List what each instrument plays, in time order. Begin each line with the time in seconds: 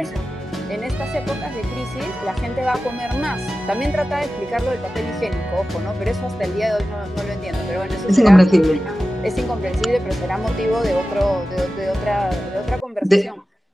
Already playing: steel-string acoustic guitar F#3 A3 C#4 F#4, grand piano F#4 A4 C#5, pedal steel guitar A4 C#5 F#5, fiddle C#5
0.03 snare
0.15 fingered electric bass F#1, steel-string acoustic guitar F#2 C#3 F#3 A3 C#4 F#4, grand piano F#4 A4 B4, kick, snare
0.40 steel-string acoustic guitar F#3 A3 C#4 F#4, snare
0.46 snare
0.52 steel-string acoustic guitar F#3 A3 C#4 F#4, grand piano F#4 A4 C#5, snare, hi-hat pedal
0.76 steel-string acoustic guitar F#3 A3 C#4 F#4, snare
0.89 fingered electric bass G#1, steel-string acoustic guitar F#2 C#3 F#3 A3 C#4 F#4, grand piano F#4 A4 D#5, fiddle E5, kick, snare
1.14 fiddle F#5, snare
1.26 fingered electric bass A1, steel-string acoustic guitar F#3 A3 C#4 F#4, grand piano F#4 A4 C#5, fiddle G#5, snare, hi-hat pedal
1.50 fiddle B5, snare
1.63 fingered electric bass B1, steel-string acoustic guitar B2 F#3 B3 D#4 F#4, grand piano F#4 B4 D#5, fiddle C#6, kick, snare
1.76 snare
1.87 steel-string acoustic guitar B3 D#4 F#4, snare
1.94 snare
2.00 steel-string acoustic guitar F#3 B3 D#4 F#4, grand piano F#4 B4 D#5, pedal steel guitar A4 C#5 F#5, fiddle B5, snare, hi-hat pedal
2.24 steel-string acoustic guitar B3 D#4 F#4, pedal steel guitar B4 D#5, snare
2.37 fingered electric bass F#1, steel-string acoustic guitar B2 F#3 B3 D#4 F#4, grand piano F#4 B4 D#5, kick, snare
2.61 fiddle F#5, snare
2.74 steel-string acoustic guitar F#3 B3 D#4 F#4, grand piano F#4 B4 D#5, fiddle G#5, snare, hi-hat pedal
2.99 snare
3.11 fingered electric bass B1, steel-string acoustic guitar B2 F#3 B3 D#4 F#4, grand piano F#4 B4 D#5, kick, snare
3.35 steel-string acoustic guitar B3 D#4 F#4, snare
3.47 steel-string acoustic guitar F#3 B3 D#4 F#4, grand piano F#4 B4 D#5, fiddle B5, snare, hi-hat pedal
3.72 fiddle G#5, snare
3.84 fingered electric bass F#1, steel-string acoustic guitar B2 F#3 B3 D#4 F#4, grand piano F#4 B4 D#5, fiddle F#5, kick, snare
4.09 fiddle C#5, snare
4.21 steel-string acoustic guitar F#3 B3 D#4 F#4, grand piano F#4 B4 D#5, fiddle B4, snare, hi-hat pedal
4.46 steel-string acoustic guitar B3 D#4 F#4, snare
4.58 fingered electric bass F#2, steel-string acoustic guitar B2 F#3 B3 D#4 F#4, grand piano D#4 F#4 B4 D#5, fiddle B4, kick, snare, crash
4.82 steel-string acoustic guitar B3 D#4 F#4, fiddle A4, snare
4.95 fingered electric bass E2, steel-string acoustic guitar F#3 B3 D#4 F#4, fiddle D4, grand piano D#4 F#4 B4 D#5, pedal steel guitar B4 D#5 F#5, snare, hi-hat pedal
5.20 fiddle B3, snare
5.26 snare
5.32 fingered electric bass D#2, grand piano D#4 F#4 B4 C#5, kick, snare
5.56 steel-string acoustic guitar B3 D#4 F#4, snare
5.69 fingered electric bass G#2, steel-string acoustic guitar F#3 B3 D#4 F#4, grand piano D#4 F#4 B4 D#5, snare, hi-hat pedal
5.93 steel-string acoustic guitar B3 D#4 F#4, snare
6.00 snare
6.06 fingered electric bass F#2, steel-string acoustic guitar B2 F#3 B3 D#4 F#4, grand piano D#4 F#4 B4 D#5, kick, snare
6.30 steel-string acoustic guitar B3 D#4 F#4, snare
6.42 fingered electric bass E2, steel-string acoustic guitar F#3 B3 D#4 F#4, grand piano D#4 F#4 B4 D#5, snare, hi-hat pedal
6.67 snare
6.74 snare
6.80 fingered electric bass D#2, grand piano D#4 F#4 B4 D#5, kick, snare
7.03 steel-string acoustic guitar B3 D#4 F#4, snare
7.16 fingered electric bass B1, steel-string acoustic guitar F#3 B3 D#4 F#4, grand piano D#4 F#4 B4 D#5, snare, hi-hat pedal
7.40 steel-string acoustic guitar B3 D#4 F#4, muted fingered electric bass stroke, snare
7.47 snare
7.53 fingered electric bass F#1, steel-string acoustic guitar F#2 C#3 F#3 A#3 C#4 F#4, grand piano C#4 F#4 A#4 C#5, upright piano F#4, kick, snare, crash
7.76 steel-string acoustic guitar F#3 A#3 C#4 F#4, snare
7.90 steel-string acoustic guitar F#2 C#3 F#3 A#3 C#4 F#4, grand piano C#4 F#4 A#4 C#5, kick, snare, hi-hat pedal
8.14 steel-string acoustic guitar F#3 A#3 C#4 F#4, grand piano C#4 F#4 A#4 C#5, snare
8.21 snare
8.26 fingered electric bass C#2, steel-string acoustic guitar F#3 A#3 C#4 F#4, grand piano C#4 F#4 A#4 C#5, upright piano A#4, kick, snare
8.51 upright piano A4, snare
8.56 upright piano A#4
8.63 steel-string acoustic guitar F#2 C#3 F#3 A#3 C#4 F#4, grand piano C#4 F#4 A#4 C#5, kick, snare, hi-hat pedal
8.87 steel-string acoustic guitar F#3 A#3 C#4 F#4, upright piano G#4, snare
8.94 snare
8.99 fingered electric bass B1, steel-string acoustic guitar B2 F#3 B3 D#4 F#4, grand piano D#4 F#4 B4 D#5, upright piano F#4, kick, snare
9.23 steel-string acoustic guitar B3 D#4 F#4, snare
9.36 fingered electric bass D#2, steel-string acoustic guitar B2 F#3 B3 D#4 F#4, grand piano D#4 F#4 B4 D#5, kick, snare, hi-hat pedal
9.61 steel-string acoustic guitar B3 D#4 F#4, fiddle C#4, grand piano D#4 F#4 B4 D#5, snare
9.68 snare
9.73 fingered electric bass C#2, steel-string acoustic guitar F#3 B3 D#4 F#4, grand piano D#4 F#4 B4 D#5, fiddle F#4, kick, snare
9.98 fiddle C#4, snare
10.10 fingered electric bass B1, steel-string acoustic guitar B2 F#3 B3 D#4 F#4, grand piano D#4 F#4 B4 D#5, kick, snare, hi-hat pedal
10.34 steel-string acoustic guitar B3 D#4 F#4, fiddle F#4, snare
10.41 snare
10.47 fingered electric bass A1, steel-string acoustic guitar A2 E3 A3 C#4 E4 A4, grand piano C#4 E4 A4 C#5, kick, snare
10.71 steel-string acoustic guitar A3 C#4 E4 A4, fiddle A4, snare
10.84 steel-string acoustic guitar A2 E3 A3 C#4 E4 A4, grand piano C#4 E4 A4 C#5, fiddle A4, kick, snare, hi-hat pedal
11.08 steel-string acoustic guitar A3 C#4 E4 A4, grand piano C#4 E4 A4 C#5, snare
11.15 snare
11.21 fingered electric bass E1, steel-string acoustic guitar A3 C#4 E4 A4, grand piano C#4 E4 A4 B4, kick, snare
11.45 snare
11.57 steel-string acoustic guitar A2 E3 A3 C#4 E4 A4, grand piano C#4 E4 A4 C#5, kick, snare, hi-hat pedal
11.81 steel-string acoustic guitar A3 C#4 E4 A4, snare
11.88 snare
11.94 fingered electric bass B1, steel-string acoustic guitar B2 D#3 F#3 B3 C#4 F#4, grand piano D#4 F#4 B4 C#5, kick, snare
12.18 steel-string acoustic guitar F#3 B3 C#4 F#4, snare
12.30 steel-string acoustic guitar B2 D#3 F#3 B3 C#4 F#4, grand piano D#4 F#4 B4 C#5, kick, snare, hi-hat pedal
12.55 steel-string acoustic guitar F#3 B3 C#4 F#4, grand piano D#4 F#4 B4 C#5, snare
12.62 snare
12.67 fingered electric bass F#1, steel-string acoustic guitar F#3 B3 C#4 F#4, grand piano D#4 F#4 B4 D#5, kick, snare